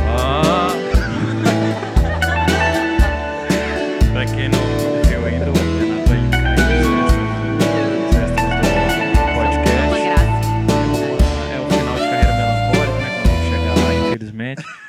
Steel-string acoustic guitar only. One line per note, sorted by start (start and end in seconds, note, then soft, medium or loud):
0.00 0.42 D3 medium
0.43 0.68 D3 medium
0.43 0.68 G3 medium
0.43 0.69 B3 medium
0.43 0.68 G4 medium
0.69 0.95 B3 soft
0.69 0.94 G4 medium
0.95 1.92 A2 medium
1.45 1.70 E3 medium
1.45 1.71 A3 medium
1.45 1.71 C#4 medium
1.45 1.70 E4 medium
1.71 1.97 C#4 soft
1.71 1.96 E4 medium
1.97 2.94 E2 medium
2.48 2.72 E3 medium
2.48 2.73 A3 medium
2.48 2.73 C#4 medium
2.48 2.71 E4 medium
2.73 2.99 C#4 soft
2.73 2.98 E4 medium
2.99 3.48 D3 medium
3.50 3.75 D3 medium
3.50 3.75 A3 medium
3.50 3.76 D4 medium
3.50 3.75 F#4 medium
3.76 4.02 D4 soft
3.76 4.01 F#4 medium
4.01 4.99 A2 medium
4.52 5.01 D3 medium
4.52 5.02 A3 medium
4.52 5.02 D4 medium
4.52 5.03 F#4 medium
5.04 6.01 E2 medium
5.55 5.80 E3 medium
5.55 5.80 G#3 medium
5.55 5.80 B3 medium
5.55 5.79 E4 medium
5.80 6.06 B3 soft
5.80 6.05 E4 medium
6.06 7.04 B2 medium
6.57 7.06 E3 medium
6.57 7.06 G#3 medium
6.57 7.07 B3 medium
6.57 7.07 E4 medium
7.09 8.07 A2 medium
7.60 8.09 E3 medium
7.60 8.09 G3 medium
7.60 8.10 C#4 medium
7.60 8.10 E4 loud
8.12 9.09 E2 medium
8.63 8.88 E3 medium
8.63 8.88 G3 medium
8.63 8.88 C#4 medium
8.63 8.88 E4 loud
8.89 9.15 C#4 medium
8.89 9.13 E4 medium
9.15 9.65 D3 medium
9.66 9.90 D3 medium
9.66 9.91 A3 medium
9.66 9.91 D4 medium
9.66 9.90 F#4 medium
9.91 10.17 D4 medium
9.91 10.16 F#4 medium
10.18 11.15 A2 loud
10.68 10.93 D3 medium
10.68 10.94 A3 medium
10.68 10.94 D4 medium
10.68 10.92 F#4 medium
10.93 11.20 D4 soft
10.93 11.18 F#4 medium
11.19 11.69 D3 medium
11.70 11.95 D3 medium
11.70 11.96 A3 medium
11.70 11.96 D4 medium
11.70 11.95 F#4 medium
11.96 12.22 D4 medium
11.96 12.21 F#4 medium
12.23 12.71 G2 medium
12.75 13.23 F#2 medium
13.26 14.14 E2 medium
13.76 14.14 E3 medium
13.76 14.14 G#3 medium
13.76 14.14 B3 medium
13.76 14.14 E4 loud